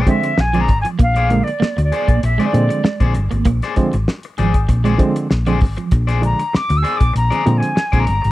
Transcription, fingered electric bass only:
0.39 0.69 A#1 loud
0.69 0.83 G#1 medium
1.00 1.40 A#1 loud
1.61 muted fingered electric bass stroke soft
1.78 1.90 D2 medium
2.09 2.21 A#1 medium
2.23 2.37 A#1 medium
2.54 2.68 A#2 loud
3.01 3.13 A#1 medium
3.16 3.30 G1 loud
3.32 3.44 G#1 medium
3.45 3.60 A#1 loud
3.94 4.06 G#1 medium
4.39 4.65 G#1 loud
4.69 4.95 A#1 medium
5.32 5.62 A#1 medium
5.62 5.76 G#1 loud
5.92 6.33 A#1 loud
6.55 muted fingered electric bass stroke medium
6.70 6.83 D2 medium
7.01 7.14 A#1 loud
7.15 7.30 A#1 medium
7.47 7.61 A#2 loud
7.93 8.06 A#1 medium
8.08 8.22 G1 medium
8.25 8.31 G#1 medium

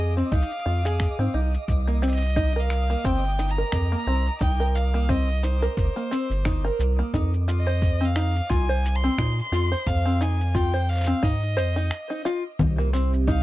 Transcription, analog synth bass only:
0.00 0.23 F2 loud
0.32 0.44 C2 medium
0.66 1.08 F2 medium
1.19 1.29 G#2 medium
1.34 1.57 C2 medium
1.68 2.96 C2 loud
3.04 3.64 G1 medium
3.73 3.96 F2 medium
4.07 4.30 C2 medium
4.41 5.68 C2 loud
5.77 5.89 G1 medium
6.30 6.70 G1 medium
6.79 7.02 C2 loud
7.14 8.41 F2 loud
8.50 9.09 C2 medium
9.18 9.41 A#2 medium
9.52 9.75 F2 medium
9.87 11.14 F2 medium
11.23 11.58 G#2 medium
11.56 11.91 F2 medium
12.59 13.42 C2 loud

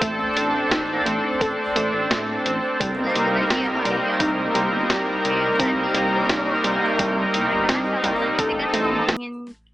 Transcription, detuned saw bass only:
0.02 0.28 A1 loud
0.37 0.63 A1 medium
0.71 0.98 A1 loud
1.06 1.19 A1 loud
1.41 1.54 A1 medium
1.76 1.89 A1 medium
1.93 2.07 A1 loud
2.11 2.37 A2 medium
2.46 2.59 A1 medium
2.81 3.07 C2 loud
3.15 3.42 C2 medium
3.50 3.77 C2 medium
3.85 3.98 C2 loud
4.20 4.46 C2 loud
4.55 4.68 C2 loud
4.72 4.86 G1 medium
4.90 5.16 C2 medium
5.25 5.51 C2 medium
5.60 5.86 C2 loud
5.94 6.21 C2 medium
6.29 6.56 C2 medium
6.64 6.77 C2 loud
6.99 7.26 C2 loud
7.34 7.47 C2 loud
7.52 7.65 G1 medium
7.69 7.95 C2 medium
8.04 8.30 C2 medium
8.39 8.65 A1 loud
8.74 9.00 A1 medium
9.09 9.17 A1 medium

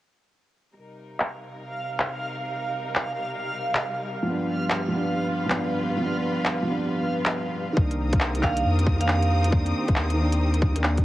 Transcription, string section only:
0.76 4.23 C3 medium
0.76 7.73 G3 medium
0.76 4.23 D#4 medium
0.76 4.23 A#4 medium
4.27 7.74 G2 medium
4.27 7.73 F4 medium
4.27 7.73 B4 medium
7.76 11.04 C4 medium
7.76 11.04 G4 medium
7.76 11.04 A#4 medium
7.76 11.04 D#6 medium

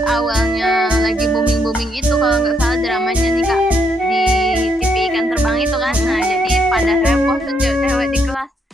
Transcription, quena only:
0.00 0.31 D5 medium
0.34 0.60 E5 loud
0.61 0.88 F#5 loud
0.89 1.16 E5 medium
1.17 1.70 D5 medium
2.03 2.55 D5 medium
2.59 2.90 E5 medium
2.88 3.14 F#5 medium
3.15 3.45 E5 loud
3.43 3.72 G5 loud
3.70 3.98 E5 loud
3.98 4.55 F#5 loud
4.54 4.80 E5 medium
4.80 5.10 F#5 medium
5.09 5.38 E5 medium
5.36 5.93 D5 medium
5.94 6.21 E5 medium
6.20 6.48 F#5 loud
6.49 6.78 F#5 loud
6.76 7.06 E5 medium
7.04 7.39 C#5 medium
7.39 7.49 E5 medium
7.47 7.63 C5 medium
7.63 8.35 C#5 medium

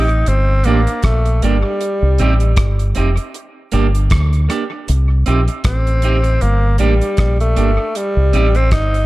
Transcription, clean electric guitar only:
0.66 0.79 A#3 loud
0.66 0.80 D4 loud
0.66 0.80 G4 medium
1.43 1.56 A#3 medium
1.43 1.57 D4 medium
1.43 1.57 G4 medium
1.65 muted clean electric guitar stroke soft
2.19 2.33 C4 medium
2.19 2.33 D#4 medium
2.19 2.34 G4 medium
2.42 muted clean electric guitar stroke soft
2.96 3.09 C4 medium
2.96 3.10 D#4 medium
2.96 3.10 G4 medium
3.72 3.86 A#3 medium
3.72 3.86 D4 medium
3.72 3.87 G4 medium
4.49 4.62 A#3 medium
4.49 4.63 D4 medium
4.49 4.63 G4 medium
4.72 muted clean electric guitar stroke soft
5.26 5.40 C4 medium
5.26 5.40 D#4 medium
5.26 5.40 G4 medium
5.49 muted clean electric guitar stroke soft
6.03 6.17 C4 medium
6.03 6.17 D#4 medium
6.03 6.17 G4 medium
6.79 6.93 A#3 medium
6.79 6.93 D4 medium
6.79 6.94 G4 medium
7.56 7.70 A#3 medium
7.56 7.70 D4 medium
7.56 7.71 G4 medium
7.78 muted clean electric guitar stroke medium
8.33 8.47 C4 medium
8.33 8.47 D#4 medium
8.33 8.48 G4 medium
8.56 muted clean electric guitar stroke medium

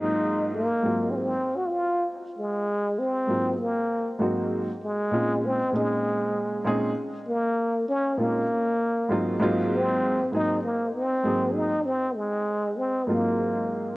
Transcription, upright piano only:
0.00 0.60 G#2 medium
0.00 0.61 F#3 medium
0.00 0.61 A#3 medium
0.00 0.61 C4 medium
0.00 0.61 D#4 medium
0.00 0.62 F4 medium
0.82 1.29 G#2 medium
0.82 1.29 F#3 soft
0.82 1.30 A#3 soft
0.82 1.30 C4 medium
0.82 1.30 D#4 soft
0.82 1.30 F4 medium
3.27 3.52 G#2 medium
3.27 3.52 F#3 soft
3.27 3.52 A#3 medium
3.27 3.53 C4 soft
3.27 3.53 D#4 soft
3.27 3.53 F4 medium
4.19 4.66 G#2 medium
4.19 4.66 F#3 medium
4.19 4.66 A#3 medium
4.19 4.67 C4 medium
4.19 4.67 D#4 medium
4.19 4.67 F#4 medium
5.11 5.58 A#2 medium
5.11 5.58 G#3 medium
5.11 5.58 C4 medium
5.11 5.58 C#4 medium
5.11 5.59 D#4 medium
5.11 5.59 F4 medium
5.72 6.60 A#2 medium
5.72 6.60 G#3 medium
5.72 6.61 C4 soft
5.72 6.61 C#4 medium
5.72 6.61 D#4 medium
5.72 6.62 G#4 medium
6.64 6.89 A#2 medium
6.64 6.89 G#3 medium
6.64 6.89 C4 medium
6.64 6.89 C#4 medium
6.64 6.90 D#4 medium
6.64 6.90 G#4 medium
8.17 8.42 A#2 medium
8.17 8.42 G#3 soft
8.17 8.42 C4 soft
8.17 8.42 C#4 medium
8.17 8.43 D#4 medium
8.17 8.43 F4 medium
9.09 9.33 G#2 medium
9.09 9.34 F#3 medium
9.09 9.34 A#3 medium
9.09 9.34 C4 medium
9.09 9.35 D#4 medium
9.09 9.35 F4 medium
9.40 10.17 G#2 medium
9.40 10.17 F#3 medium
9.40 10.18 A#3 medium
9.40 10.18 C4 medium
9.40 10.18 D#4 medium
9.40 10.18 F4 loud
10.32 10.56 G#2 medium
10.32 10.56 F#3 medium
10.32 10.57 A#3 medium
10.32 10.57 C4 medium
10.32 10.57 D#4 medium
10.32 10.58 G#4 medium
11.24 11.70 G#2 medium
11.24 11.70 F#3 medium
11.24 11.71 A#3 medium
11.24 11.71 C4 medium
11.24 11.71 D#4 medium
11.24 11.71 G#4 medium
13.07 13.95 G#2 medium
13.07 13.95 F#3 medium
13.07 13.96 A#3 medium
13.07 13.96 C4 medium
13.07 13.96 D#4 medium
13.07 13.96 F4 medium

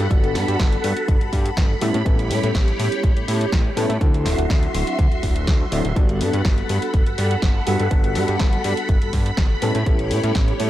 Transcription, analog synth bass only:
0.11 0.37 G1 loud
0.35 0.44 G2 medium
0.48 0.56 G2 medium
0.59 0.77 G1 loud
0.84 0.93 G2 medium
1.08 1.17 G1 loud
1.21 1.31 G2 soft
1.33 1.50 G2 loud
1.57 1.75 G1 medium
1.82 1.91 A2 medium
1.94 2.03 A2 medium
2.06 2.32 A1 loud
2.30 2.39 A2 medium
2.43 2.52 A2 medium
2.55 2.72 A1 loud
2.79 2.88 A2 medium
3.04 3.13 A1 loud
3.16 3.26 A2 soft
3.28 3.46 A2 loud
3.52 3.70 A1 medium
3.77 3.86 A2 medium
3.89 3.98 A2 medium
4.01 4.27 D2 loud
4.26 4.35 D1 medium
4.38 4.46 D1 medium
4.50 4.67 D2 loud
4.74 4.83 D1 medium
4.99 5.08 D2 loud
5.11 5.21 D1 soft
5.23 5.49 D1 medium
5.47 5.65 D2 loud
5.72 5.81 D1 loud
5.85 5.93 D1 medium
5.96 6.23 G1 loud
6.21 6.30 G2 medium
6.34 6.42 G2 medium
6.45 6.63 G1 loud
6.70 6.79 G2 medium
6.94 7.03 G1 loud
7.07 7.16 G2 soft
7.18 7.36 G2 loud
7.43 7.60 G1 medium
7.68 7.76 G2 medium
7.80 7.88 G2 medium
7.91 8.18 G1 loud
8.16 8.25 G2 medium
8.28 8.37 G2 medium
8.40 8.58 G1 loud
8.65 8.74 G2 medium
8.89 8.98 G1 loud
9.02 9.11 G2 soft
9.13 9.31 G2 loud
9.38 9.55 G1 medium
9.62 9.71 A2 medium
9.75 9.83 A2 medium
9.86 10.13 A1 loud
10.11 10.20 A2 medium
10.24 10.32 A2 medium
10.35 10.53 A1 medium
10.60 10.69 A2 medium

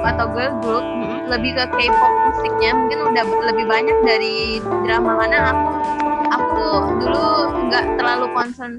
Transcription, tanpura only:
0.00 1.73 D2 medium
0.00 0.03 A2 medium
0.00 2.31 A2 medium
0.00 0.61 D3 medium
0.61 1.17 D3 medium
1.17 2.86 D3 medium
1.73 4.01 D2 medium
2.31 4.58 A2 medium
2.87 3.44 D3 medium
3.44 5.14 D3 medium
4.01 6.27 D2 medium
4.58 6.83 A2 medium
5.14 5.70 D3 medium
5.70 7.39 D3 medium
6.27 8.42 D2 medium
6.83 8.42 A2 medium
7.39 7.95 D3 medium
7.95 8.42 D3 medium

